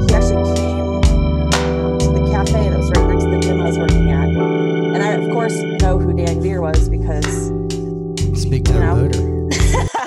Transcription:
Already playing: A2 G3 B3 F#4 B4
0.08 E2 D3 E3 G3 B3 E4 F#4, kick, closed hi-hat
0.13 D5
0.18 G4
0.56 closed hi-hat
1.03 D2, kick, closed hi-hat
1.50 E3 B3 G4, clap, closed hi-hat
1.55 B4
2.00 D2, closed hi-hat
2.47 D2, closed hi-hat
2.93 E2 E3 G3 A3 D4 F#4 G4 F#5, kick, closed hi-hat
2.97 A4
3.42 closed hi-hat
3.89 E2, kick, closed hi-hat
4.35 E3 D4 F#4 G4
4.40 A4
5.79 E1 E3 D4 F#4, kick, closed hi-hat
5.83 G4
6.27 closed hi-hat
6.74 A1, kick, closed hi-hat
7.22 G1 E3 D4 F#4, finger snap, closed hi-hat
7.26 G4
7.70 closed hi-hat
8.18 F#1, closed hi-hat
8.65 E1 E3 D4 F#4, kick, closed hi-hat
8.69 G4
8.75 A4
9.13 closed hi-hat
9.60 F#1, kick, closed hi-hat

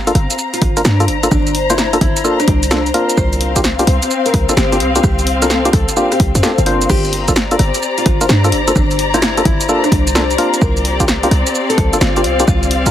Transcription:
Already playing: G1 C4 C5 F5 A#5
0.07 A#3 D4 F4 A4, closed hi-hat, shaker
0.15 G1, cross-stick, open hi-hat
0.30 closed hi-hat, shaker
0.38 shaker
0.53 F4, closed hi-hat, shaker
0.62 G1, kick, cross-stick, open hi-hat
0.77 A#3 D4 F4 A#4, closed hi-hat, shaker
0.85 G2 D4, snare, shaker
1.00 A#3 D4 F4 A4, closed hi-hat, shaker
1.08 G1, open hi-hat
1.23 A#3 D4 F4 A4, closed hi-hat, shaker
1.31 G1 D4, kick, cross-stick, shaker
1.47 closed hi-hat, shaker
1.55 open hi-hat
1.70 A#3 D4 E4 F4 C5, closed hi-hat, shaker
1.78 snare, shaker
1.93 A#3 D4 F4 A4, closed hi-hat, shaker
2.01 G1 E4, kick, open hi-hat
2.17 closed hi-hat, shaker
2.24 A#3 D4 F4 A4, shaker
2.40 D4, cross-stick, closed hi-hat, shaker
2.48 C2, kick, open hi-hat
2.63 closed hi-hat, shaker
2.71 A#3 D4 F4 A4, snare, shaker
2.86 closed hi-hat, shaker
2.94 A#3 C4 D4 F4 A#4, open hi-hat
3.09 closed hi-hat, shaker
3.17 C2 C5 F5, kick, cross-stick, shaker
3.33 closed hi-hat, shaker
3.41 open hi-hat
3.56 A#3 D4 F4 G4, kick, closed hi-hat, shaker
3.64 snare, shaker
3.79 A#3 D4 F4 G4, closed hi-hat, shaker
3.87 C2, open hi-hat
4.03 closed hi-hat, shaker
4.11 shaker
4.26 A#4, closed hi-hat, shaker
4.34 C2, kick, cross-stick, open hi-hat
4.49 A#3 D4 F4 A4, closed hi-hat, shaker
4.57 G1 G4, snare, shaker
4.72 A#3 D4 F4 G4, closed hi-hat, shaker
4.80 C2, open hi-hat
4.96 A#3 D4 F4 G4, closed hi-hat, shaker
5.03 C2 G4, kick, cross-stick, shaker
5.19 closed hi-hat, shaker
5.27 open hi-hat
5.42 A#3 D4 F4 A4 A#4, closed hi-hat, shaker
5.50 snare, shaker
5.65 A#3 D4 F4 G4, closed hi-hat, shaker
5.73 C2 A4, kick, cross-stick, open hi-hat
5.89 closed hi-hat, shaker
5.97 A#3 D4 F4 G4, shaker
6.12 G4, cross-stick, closed hi-hat, shaker
6.20 C2, kick, open hi-hat
6.35 F2, closed hi-hat, shaker
6.43 A#3 D4 F4 G4 A4, snare, shaker
6.58 G1, closed hi-hat, shaker
6.66 A#3 D4 F4 C5, open hi-hat
6.82 closed hi-hat, shaker
6.89 G1 G4 C5, kick, cross-stick, crash, shaker
7.05 closed hi-hat, shaker
7.11 A#5, open hi-hat
7.28 A#3 D4 F4 A4, kick, closed hi-hat, shaker
7.35 D5, snare, shaker
7.51 A#3 D4 F4 A4, closed hi-hat, shaker
7.59 G1, cross-stick, open hi-hat
7.74 closed hi-hat, shaker
7.82 shaker
7.98 F4, closed hi-hat, shaker
8.06 G1, kick, cross-stick, open hi-hat
8.21 A#3 D4 F4 A#4, closed hi-hat, shaker
8.29 G2 D4, snare, shaker
8.44 A#3 D4 F4 A4, closed hi-hat, shaker
8.52 G1, open hi-hat
8.68 A#3 D4 F4 A4, closed hi-hat, shaker
8.76 G1 D4, kick, cross-stick, shaker
8.91 closed hi-hat, shaker
8.99 open hi-hat
9.14 A#3 D4 E4 F4 C5, closed hi-hat, shaker
9.22 snare, shaker
9.37 A#3 D4 F4 A4, closed hi-hat, shaker
9.45 G1 E4, kick, open hi-hat
9.61 closed hi-hat, shaker
9.69 A#3 D4 F4 A4, shaker
9.84 D4, cross-stick, closed hi-hat, shaker
9.92 C2, kick, open hi-hat
10.07 closed hi-hat, shaker
10.15 A#3 D4 F4 A4, snare, shaker
10.31 closed hi-hat, shaker
10.38 A#3 C4 D4 F4 A#4, open hi-hat
10.54 closed hi-hat, shaker
10.61 C2 A#4, kick, cross-stick, shaker
10.77 closed hi-hat, shaker
10.85 open hi-hat
11.00 A#3 D4 F4 G4, kick, closed hi-hat, shaker
11.08 snare, shaker
11.23 A#3 D4 F4 G4, closed hi-hat, shaker
11.31 C2, cross-stick, open hi-hat
11.47 closed hi-hat, shaker
11.54 F5, shaker
11.70 A4, closed hi-hat, shaker
11.78 C2, kick, cross-stick, open hi-hat
11.93 A#3 D4 F4 A4, closed hi-hat, shaker
12.01 G1 F4, snare, shaker
12.16 A#3 D4 F4 G4, closed hi-hat, shaker
12.24 C2, open hi-hat
12.40 A#3 D4 F4 G4, closed hi-hat, shaker
12.48 C2 F4, kick, cross-stick, shaker
12.63 closed hi-hat, shaker
12.71 open hi-hat
12.86 A#3 D4 F4 G4 A#4, kick, closed hi-hat, shaker

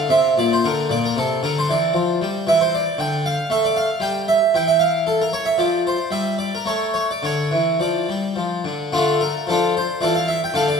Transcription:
0.09 C3 E5
0.38 A#2 D5
0.53 C5
0.65 D3 A#4
0.89 A#2 D5
1.05 A#4
1.17 C3 A4
1.43 D3 A#4
1.59 C5
1.69 E3 D5
1.94 F3
2.21 G3
2.47 E3 E5
2.61 C5
2.75 D5
2.98 D3 G5
3.26 F5
3.50 A3 E5
3.65 D5
3.76 F5
4.00 G3 G5
4.28 E5
4.54 E3 G5
4.68 E5
4.79 F5
5.07 A4
5.21 A#4
5.33 C#5
5.45 E5
5.58 F3 D5
5.87 C5
6.11 G3 E5
6.39 D5
6.55 A#4
6.66 A3 C#5
6.94 C#5
7.11 D5
7.23 D3 C#5
7.51 E3
7.80 F3 D5
8.09 G3
8.36 F3
8.65 D3
8.93 D3 A3 D4 F4
9.21 A#4
9.47 F3 D4 F4 A4
9.77 C5
10.01 E3 F4 A4 D5
10.15 F5
10.28 E5
10.44 G5
10.54 D3 A4 D5 F5
10.68 D5

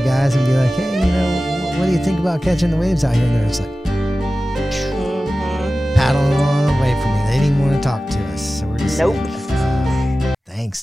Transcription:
Already playing: A1 F3 D4 F4 A4
0.00 D5
0.30 D3 F3 D4 F4 A4 D5
0.65 D4 F4 A4
1.01 D2 D3 F3 D4 F4 A4 F5
1.36 D4 F4 A4
1.72 D3 F3 D4 F4 A4
2.06 D4 F4 A4
2.42 A1 F3 D4 F4 A4
3.14 D3 F3 D4 F4 A4
3.49 D4 F4 A4
3.85 G1 G2 D3 G3 A#3 D4 G4
4.21 G3 A#3 D4 G4 A#4
4.55 G2 D3 G3 A#3 D4 G4 C5
4.91 G3 A#3 D4 G4 A4
5.26 D2 G3 A#3 D4 G4 A#4
5.60 C5
5.97 G2 D3 G3 A#3 D4 G4
6.31 G3 A#3 D4 G4 D5
6.67 G1 G2 D3 G3 A#3 D4 G4 A#4
7.02 G3 A#3 D4 G4
7.37 G2 D3 G3 A#3 D4 G4
7.72 G3 A#3 D4 G4
8.07 D2 G3 A#3 D4 G4
8.78 G2 D3 G3 A#3 D4 G4
9.14 G3 A#3 D4 G4
9.48 C2 C3 G3 C4 E4 G4
9.84 C4 E4 G4 A#4
10.20 C3 G3 C4 E4 G4 C5

